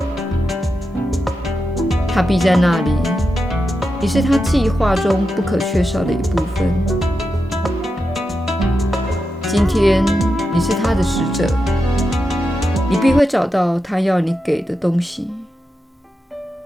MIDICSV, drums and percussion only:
0, 0, Header, 1, 3, 480
1, 0, Start_track
1, 0, Tempo, 638298
1, 1436, Time_signature, 4, 2, 24, 8
1, 9926, End_track
2, 0, Start_track
2, 0, Title_t, "Djembe"
2, 847, Note_on_c, 9, 64, 87
2, 922, Note_off_c, 9, 64, 0
2, 1191, Note_on_c, 9, 63, 32
2, 1266, Note_off_c, 9, 63, 0
2, 1433, Note_on_c, 9, 62, 56
2, 1508, Note_off_c, 9, 62, 0
2, 1564, Note_on_c, 9, 63, 58
2, 1640, Note_off_c, 9, 63, 0
2, 2635, Note_on_c, 9, 62, 38
2, 2710, Note_off_c, 9, 62, 0
2, 2769, Note_on_c, 9, 63, 67
2, 2844, Note_off_c, 9, 63, 0
2, 3360, Note_on_c, 9, 62, 58
2, 3435, Note_off_c, 9, 62, 0
2, 3496, Note_on_c, 9, 63, 58
2, 3571, Note_off_c, 9, 63, 0
2, 4692, Note_on_c, 9, 64, 87
2, 4768, Note_off_c, 9, 64, 0
2, 5034, Note_on_c, 9, 63, 36
2, 5110, Note_off_c, 9, 63, 0
2, 5275, Note_on_c, 9, 62, 69
2, 5350, Note_off_c, 9, 62, 0
2, 5408, Note_on_c, 9, 63, 60
2, 5413, Note_on_c, 9, 64, 73
2, 5484, Note_off_c, 9, 63, 0
2, 5488, Note_off_c, 9, 64, 0
2, 5517, Note_on_c, 9, 64, 78
2, 5592, Note_off_c, 9, 64, 0
2, 6474, Note_on_c, 9, 62, 37
2, 6549, Note_off_c, 9, 62, 0
2, 6613, Note_on_c, 9, 63, 71
2, 6688, Note_off_c, 9, 63, 0
2, 6845, Note_on_c, 9, 64, 80
2, 6848, Note_on_c, 9, 63, 32
2, 6921, Note_off_c, 9, 64, 0
2, 6924, Note_off_c, 9, 63, 0
2, 9926, End_track
3, 0, Start_track
3, 0, Title_t, "Drums"
3, 132, Note_on_c, 9, 82, 31
3, 207, Note_off_c, 9, 82, 0
3, 372, Note_on_c, 9, 82, 68
3, 447, Note_off_c, 9, 82, 0
3, 474, Note_on_c, 9, 36, 102
3, 475, Note_on_c, 9, 82, 54
3, 550, Note_off_c, 9, 36, 0
3, 551, Note_off_c, 9, 82, 0
3, 614, Note_on_c, 9, 82, 31
3, 689, Note_off_c, 9, 82, 0
3, 851, Note_on_c, 9, 82, 70
3, 926, Note_off_c, 9, 82, 0
3, 954, Note_on_c, 9, 36, 96
3, 955, Note_on_c, 9, 38, 85
3, 956, Note_on_c, 9, 82, 49
3, 1029, Note_off_c, 9, 36, 0
3, 1030, Note_off_c, 9, 38, 0
3, 1031, Note_off_c, 9, 82, 0
3, 1091, Note_on_c, 9, 82, 30
3, 1166, Note_off_c, 9, 82, 0
3, 1331, Note_on_c, 9, 82, 65
3, 1406, Note_off_c, 9, 82, 0
3, 1434, Note_on_c, 9, 36, 94
3, 1436, Note_on_c, 9, 82, 51
3, 1509, Note_off_c, 9, 36, 0
3, 1511, Note_off_c, 9, 82, 0
3, 1570, Note_on_c, 9, 82, 30
3, 1645, Note_off_c, 9, 82, 0
3, 1811, Note_on_c, 9, 82, 62
3, 1886, Note_off_c, 9, 82, 0
3, 1914, Note_on_c, 9, 36, 97
3, 1915, Note_on_c, 9, 38, 95
3, 1916, Note_on_c, 9, 82, 53
3, 1989, Note_off_c, 9, 36, 0
3, 1990, Note_off_c, 9, 38, 0
3, 1991, Note_off_c, 9, 82, 0
3, 2052, Note_on_c, 9, 82, 30
3, 2127, Note_off_c, 9, 82, 0
3, 2292, Note_on_c, 9, 82, 67
3, 2367, Note_off_c, 9, 82, 0
3, 2394, Note_on_c, 9, 36, 97
3, 2398, Note_on_c, 9, 82, 50
3, 2469, Note_off_c, 9, 36, 0
3, 2473, Note_off_c, 9, 82, 0
3, 2533, Note_on_c, 9, 82, 31
3, 2608, Note_off_c, 9, 82, 0
3, 2771, Note_on_c, 9, 82, 65
3, 2846, Note_off_c, 9, 82, 0
3, 2874, Note_on_c, 9, 36, 89
3, 2875, Note_on_c, 9, 38, 89
3, 2876, Note_on_c, 9, 82, 53
3, 2949, Note_off_c, 9, 36, 0
3, 2950, Note_off_c, 9, 38, 0
3, 2951, Note_off_c, 9, 82, 0
3, 3012, Note_on_c, 9, 82, 31
3, 3087, Note_off_c, 9, 82, 0
3, 3253, Note_on_c, 9, 82, 65
3, 3328, Note_off_c, 9, 82, 0
3, 3354, Note_on_c, 9, 36, 95
3, 3357, Note_on_c, 9, 82, 48
3, 3429, Note_off_c, 9, 36, 0
3, 3432, Note_off_c, 9, 82, 0
3, 3493, Note_on_c, 9, 82, 28
3, 3568, Note_off_c, 9, 82, 0
3, 3732, Note_on_c, 9, 82, 57
3, 3808, Note_off_c, 9, 82, 0
3, 3834, Note_on_c, 9, 36, 94
3, 3836, Note_on_c, 9, 38, 98
3, 3838, Note_on_c, 9, 82, 52
3, 3910, Note_off_c, 9, 36, 0
3, 3912, Note_off_c, 9, 38, 0
3, 3913, Note_off_c, 9, 82, 0
3, 3975, Note_on_c, 9, 82, 30
3, 4050, Note_off_c, 9, 82, 0
3, 4213, Note_on_c, 9, 82, 64
3, 4288, Note_off_c, 9, 82, 0
3, 4314, Note_on_c, 9, 36, 95
3, 4319, Note_on_c, 9, 82, 50
3, 4390, Note_off_c, 9, 36, 0
3, 4394, Note_off_c, 9, 82, 0
3, 4453, Note_on_c, 9, 82, 33
3, 4529, Note_off_c, 9, 82, 0
3, 4692, Note_on_c, 9, 82, 69
3, 4767, Note_off_c, 9, 82, 0
3, 4794, Note_on_c, 9, 36, 84
3, 4794, Note_on_c, 9, 38, 95
3, 4796, Note_on_c, 9, 82, 49
3, 4869, Note_off_c, 9, 36, 0
3, 4869, Note_off_c, 9, 38, 0
3, 4871, Note_off_c, 9, 82, 0
3, 4931, Note_on_c, 9, 82, 30
3, 5007, Note_off_c, 9, 82, 0
3, 5172, Note_on_c, 9, 82, 60
3, 5247, Note_off_c, 9, 82, 0
3, 5274, Note_on_c, 9, 36, 94
3, 5276, Note_on_c, 9, 82, 54
3, 5350, Note_off_c, 9, 36, 0
3, 5351, Note_off_c, 9, 82, 0
3, 5410, Note_on_c, 9, 82, 31
3, 5486, Note_off_c, 9, 82, 0
3, 5651, Note_on_c, 9, 82, 59
3, 5726, Note_off_c, 9, 82, 0
3, 5755, Note_on_c, 9, 36, 97
3, 5755, Note_on_c, 9, 38, 97
3, 5757, Note_on_c, 9, 82, 55
3, 5830, Note_off_c, 9, 36, 0
3, 5830, Note_off_c, 9, 38, 0
3, 5832, Note_off_c, 9, 82, 0
3, 5894, Note_on_c, 9, 82, 31
3, 5969, Note_off_c, 9, 82, 0
3, 6132, Note_on_c, 9, 82, 64
3, 6207, Note_off_c, 9, 82, 0
3, 6238, Note_on_c, 9, 82, 50
3, 6313, Note_off_c, 9, 82, 0
3, 6373, Note_on_c, 9, 82, 33
3, 6449, Note_off_c, 9, 82, 0
3, 6614, Note_on_c, 9, 82, 65
3, 6689, Note_off_c, 9, 82, 0
3, 6717, Note_on_c, 9, 38, 95
3, 6718, Note_on_c, 9, 82, 50
3, 6792, Note_off_c, 9, 38, 0
3, 6794, Note_off_c, 9, 82, 0
3, 6855, Note_on_c, 9, 82, 32
3, 6930, Note_off_c, 9, 82, 0
3, 7096, Note_on_c, 9, 82, 64
3, 7171, Note_off_c, 9, 82, 0
3, 7196, Note_on_c, 9, 36, 102
3, 7197, Note_on_c, 9, 42, 59
3, 7198, Note_on_c, 9, 82, 56
3, 7271, Note_off_c, 9, 36, 0
3, 7272, Note_off_c, 9, 42, 0
3, 7274, Note_off_c, 9, 82, 0
3, 7333, Note_on_c, 9, 42, 32
3, 7335, Note_on_c, 9, 82, 33
3, 7408, Note_off_c, 9, 42, 0
3, 7410, Note_off_c, 9, 82, 0
3, 7573, Note_on_c, 9, 42, 44
3, 7575, Note_on_c, 9, 82, 70
3, 7648, Note_off_c, 9, 42, 0
3, 7650, Note_off_c, 9, 82, 0
3, 7676, Note_on_c, 9, 36, 114
3, 7677, Note_on_c, 9, 42, 57
3, 7678, Note_on_c, 9, 82, 58
3, 7751, Note_off_c, 9, 36, 0
3, 7752, Note_off_c, 9, 42, 0
3, 7754, Note_off_c, 9, 82, 0
3, 7814, Note_on_c, 9, 42, 31
3, 7815, Note_on_c, 9, 82, 33
3, 7889, Note_off_c, 9, 42, 0
3, 7891, Note_off_c, 9, 82, 0
3, 8052, Note_on_c, 9, 42, 46
3, 8054, Note_on_c, 9, 82, 66
3, 8127, Note_off_c, 9, 42, 0
3, 8129, Note_off_c, 9, 82, 0
3, 8155, Note_on_c, 9, 38, 80
3, 8155, Note_on_c, 9, 42, 56
3, 8156, Note_on_c, 9, 36, 107
3, 8157, Note_on_c, 9, 82, 54
3, 8230, Note_off_c, 9, 38, 0
3, 8230, Note_off_c, 9, 42, 0
3, 8232, Note_off_c, 9, 36, 0
3, 8232, Note_off_c, 9, 82, 0
3, 8291, Note_on_c, 9, 42, 35
3, 8293, Note_on_c, 9, 82, 34
3, 8367, Note_off_c, 9, 42, 0
3, 8368, Note_off_c, 9, 82, 0
3, 8531, Note_on_c, 9, 42, 49
3, 8533, Note_on_c, 9, 82, 70
3, 8606, Note_off_c, 9, 42, 0
3, 8608, Note_off_c, 9, 82, 0
3, 8636, Note_on_c, 9, 36, 103
3, 8636, Note_on_c, 9, 42, 55
3, 8638, Note_on_c, 9, 82, 53
3, 8711, Note_off_c, 9, 42, 0
3, 8712, Note_off_c, 9, 36, 0
3, 8713, Note_off_c, 9, 82, 0
3, 8774, Note_on_c, 9, 42, 33
3, 8776, Note_on_c, 9, 82, 34
3, 8849, Note_off_c, 9, 42, 0
3, 8851, Note_off_c, 9, 82, 0
3, 9012, Note_on_c, 9, 42, 51
3, 9013, Note_on_c, 9, 82, 70
3, 9087, Note_off_c, 9, 42, 0
3, 9089, Note_off_c, 9, 82, 0
3, 9116, Note_on_c, 9, 36, 105
3, 9118, Note_on_c, 9, 42, 55
3, 9119, Note_on_c, 9, 82, 61
3, 9191, Note_off_c, 9, 36, 0
3, 9193, Note_off_c, 9, 42, 0
3, 9194, Note_off_c, 9, 82, 0
3, 9254, Note_on_c, 9, 42, 31
3, 9255, Note_on_c, 9, 82, 33
3, 9329, Note_off_c, 9, 42, 0
3, 9330, Note_off_c, 9, 82, 0
3, 9492, Note_on_c, 9, 42, 45
3, 9493, Note_on_c, 9, 82, 66
3, 9567, Note_off_c, 9, 42, 0
3, 9569, Note_off_c, 9, 82, 0
3, 9596, Note_on_c, 9, 36, 109
3, 9596, Note_on_c, 9, 42, 57
3, 9598, Note_on_c, 9, 82, 61
3, 9671, Note_off_c, 9, 36, 0
3, 9671, Note_off_c, 9, 42, 0
3, 9673, Note_off_c, 9, 82, 0
3, 9733, Note_on_c, 9, 42, 31
3, 9734, Note_on_c, 9, 82, 34
3, 9808, Note_off_c, 9, 42, 0
3, 9809, Note_off_c, 9, 82, 0
3, 9926, End_track
0, 0, End_of_file